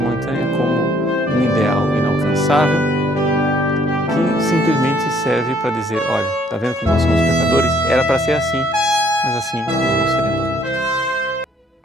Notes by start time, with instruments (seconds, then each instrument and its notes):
Already playing: tuba C2, trombone section E3 G3, french horn section C4 E4, trumpet section G4
0.33 tuba A1, trombone section E3 G3, french horn section C4 E4, trumpet section C5
1.05 trumpet section C5
1.27 tuba G1, trombone section B2 G3, french horn section B3 D4, trumpet section D5
2.21 trombone section B2 G3, french horn section B3 D4, trumpet section B4
3.14 trombone section B2 G3, french horn section B3 D4, trumpet section G4
3.86 trumpet section G4
4.07 tuba A1, trombone section C#3 E3, french horn section A3 C#4, trumpet section A4
5.93 trumpet section C#5
6.64 trumpet section C#5
6.85 timpani E2, tuba E2, trombone section B2 E3, french horn section G#3 E4, trumpet section E5
8.73 trumpet section G#5
9.44 trumpet section G#5
9.66 tuba C2, trombone section C3 E3, french horn section G3 E4, trumpet section E5
10.63 trumpet section C5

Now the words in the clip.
Montanha como um ideal inalcançável que simplesmente serve para dizer: olha, está vendo como nós somos pecadores? Era para ser assim, mas assim nós não seremos nunca.